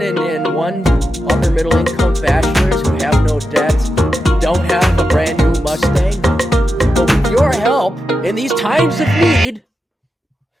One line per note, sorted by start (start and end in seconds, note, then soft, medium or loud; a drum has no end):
0.00 0.84 D#3 medium
0.00 0.84 F#3 medium
0.00 0.82 A#3 medium
0.00 0.13 D#4 medium
0.00 0.13 F4 medium
0.00 0.13 F#4 medium
0.00 0.13 A#4 loud
0.00 0.54 A#4 medium
0.00 0.84 F5 medium
0.16 0.33 D#4 medium
0.16 0.33 F4 medium
0.16 0.33 F#4 medium
0.16 0.33 A#4 medium
0.45 0.61 D#4 medium
0.45 0.62 F4 medium
0.45 0.62 F#4 medium
0.45 0.62 A#4 medium
0.86 0.94 A#1 loud
0.86 1.70 C#3 medium
0.86 1.70 F3 medium
0.86 8.46 A#3 medium
0.86 1.26 A#3 medium
0.86 1.26 C#4 medium
0.86 1.70 F4 medium
0.86 1.26 F4 medium
0.86 1.26 A#4 loud
0.86 kick loud
0.86 low conga medium
0.86 shaker medium
1.01 shaker medium
1.14 shaker medium
1.30 1.38 C#2 loud
1.30 1.68 A#3 medium
1.30 1.68 C#4 medium
1.30 1.68 F4 medium
1.30 1.68 A#4 medium
1.30 cross-stick loud
1.30 low bongo medium
1.30 shaker medium
1.42 kick medium
1.42 high bongo medium
1.42 shaker medium
1.58 shaker medium
1.71 1.79 D#2 medium
1.71 3.11 D#3 medium
1.71 3.11 G3 medium
1.71 1.97 A#3 medium
1.71 1.97 D#4 medium
1.71 3.11 G4 medium
1.71 1.97 G4 medium
1.71 1.97 A#4 medium
1.71 cross-stick medium
1.71 shaker medium
1.86 cross-stick loud
1.86 shaker medium
1.99 2.39 A#3 medium
1.99 2.39 D#4 medium
1.99 2.39 G4 medium
1.99 2.39 A#4 loud
1.99 kick loud
1.99 low conga medium
1.99 shaker medium
2.15 shaker medium
2.27 2.36 A#1 loud
2.27 cross-stick loud
2.27 mid tom medium
2.27 low bongo medium
2.27 shaker medium
2.43 2.60 A#3 medium
2.43 2.60 D#4 medium
2.43 2.60 G4 medium
2.43 2.60 A#4 medium
2.43 shaker medium
2.55 2.64 C#2 medium
2.55 kick medium
2.55 clap medium
2.55 high bongo medium
2.55 shaker medium
2.71 2.88 A#3 medium
2.71 2.88 D#4 medium
2.71 2.88 G4 medium
2.71 2.88 A#4 medium
2.71 shaker medium
2.84 2.92 D#2 medium
2.84 high bongo soft
2.84 low conga medium
2.84 shaker medium
3.00 low bongo medium
3.00 shaker medium
3.12 3.20 G#1 loud
3.12 3.96 C3 medium
3.12 3.96 G#3 medium
3.12 3.52 C4 medium
3.12 3.52 D#4 medium
3.12 3.97 D#4 medium
3.12 3.53 G#4 medium
3.12 3.53 A#4 loud
3.12 kick loud
3.12 low conga medium
3.12 shaker medium
3.28 shaker medium
3.41 shaker medium
3.56 3.94 C4 medium
3.56 3.94 D#4 medium
3.56 3.94 G#4 medium
3.56 3.94 A#4 medium
3.56 cross-stick loud
3.56 low bongo medium
3.56 shaker medium
3.69 kick medium
3.69 high bongo medium
3.69 shaker medium
3.85 shaker soft
3.97 4.05 D#2 loud
3.97 5.37 D#3 medium
3.97 5.38 F#3 medium
3.97 4.23 D#4 medium
3.97 4.24 F4 medium
3.97 4.24 F#4 medium
3.97 4.24 A#4 medium
3.97 5.38 F5 medium
3.97 shaker medium
4.13 cross-stick medium
4.13 shaker medium
4.25 4.66 D#4 medium
4.25 4.66 F4 medium
4.25 4.66 F#4 medium
4.25 4.66 A#4 loud
4.25 kick loud
4.25 low conga medium
4.25 shaker medium
4.42 shaker medium
4.54 mid tom medium
4.54 low bongo medium
4.54 shaker medium
4.69 4.86 D#4 medium
4.69 4.86 F4 medium
4.69 4.86 F#4 medium
4.69 4.86 A#4 medium
4.69 cross-stick medium
4.69 shaker medium
4.81 4.90 F2 loud
4.81 kick loud
4.81 clap medium
4.81 high bongo medium
4.81 shaker medium
4.98 5.14 D#4 medium
4.98 5.14 F4 medium
4.98 5.15 F#4 medium
4.98 5.15 A#4 medium
4.98 shaker medium
5.10 5.19 D#2 medium
5.10 cross-stick medium
5.10 high bongo soft
5.10 low conga medium
5.10 shaker medium
5.26 low bongo medium
5.26 shaker medium
5.39 5.47 A#1 loud
5.39 6.23 C#3 medium
5.39 6.23 F3 medium
5.39 5.79 A#3 loud
5.39 5.79 C#4 medium
5.39 6.23 F4 medium
5.39 5.79 F4 medium
5.39 5.79 A#4 loud
5.39 kick loud
5.39 low conga medium
5.39 shaker medium
5.54 shaker medium
5.67 open hi-hat medium
5.67 shaker medium
5.83 5.91 C#2 medium
5.83 6.21 A#3 medium
5.83 6.21 C#4 medium
5.83 6.21 F4 medium
5.83 6.21 A#4 medium
5.83 cross-stick loud
5.83 low bongo medium
5.83 shaker medium
5.95 kick medium
5.95 high bongo medium
5.95 shaker medium
6.12 shaker medium
6.23 6.32 D#2 loud
6.23 7.64 D#3 medium
6.23 7.64 G3 medium
6.23 6.50 A#3 medium
6.23 6.50 D#4 medium
6.23 7.64 G4 medium
6.23 6.50 G4 medium
6.23 6.50 A#4 medium
6.23 cross-stick medium
6.23 shaker medium
6.39 cross-stick loud
6.39 shaker medium
6.52 6.92 A#3 medium
6.52 6.92 D#4 medium
6.52 6.92 G4 medium
6.52 6.92 A#4 loud
6.52 kick loud
6.52 low conga medium
6.52 shaker medium
6.68 shaker medium
6.80 6.88 A#1 medium
6.80 cross-stick loud
6.80 mid tom medium
6.80 low bongo medium
6.80 shaker medium
6.96 7.12 A#3 medium
6.96 7.12 D#4 medium
6.96 7.13 G4 medium
6.96 7.13 A#4 medium
6.96 shaker medium
7.08 7.17 C#2 loud
7.08 kick loud
7.08 clap medium
7.08 high bongo medium
7.08 shaker medium
7.24 7.41 A#3 medium
7.24 7.41 D#4 medium
7.24 7.41 G4 medium
7.24 7.41 A#4 medium
7.24 shaker soft
7.37 7.45 D#2 medium
7.37 high bongo soft
7.37 low conga medium
7.37 shaker medium
7.53 low bongo medium
7.53 shaker medium
7.65 8.49 C3 medium
7.65 8.49 G#3 medium
7.65 8.05 C4 medium
7.65 8.05 D#4 medium
7.65 8.49 D#4 medium
7.65 8.05 G#4 medium
7.65 8.06 A#4 loud
8.09 8.47 C4 medium
8.09 8.47 D#4 medium
8.09 8.47 G#4 medium
8.09 8.47 A#4 medium
8.50 9.45 D#3 medium
8.50 9.45 F#3 medium
8.50 9.45 A#3 medium
8.50 8.76 D#4 medium
8.50 8.76 F4 medium
8.50 8.76 F#4 medium
8.50 8.77 A#4 medium
8.50 9.45 F5 medium
8.78 9.19 D#4 medium
8.78 9.19 F4 medium
8.78 9.19 F#4 medium
8.78 9.19 A#4 loud
8.78 high tom medium
8.78 reverse cymbal medium
9.07 mid tom medium
9.22 9.39 D#4 medium
9.22 9.39 F4 medium
9.22 9.39 F#4 medium
9.22 9.39 A#4 medium
9.22 mid tom medium
9.35 mid tom medium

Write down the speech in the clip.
and, and one upper middle income bachelors who have no debt don't have a brand new Mustang? But with your help in these times of need,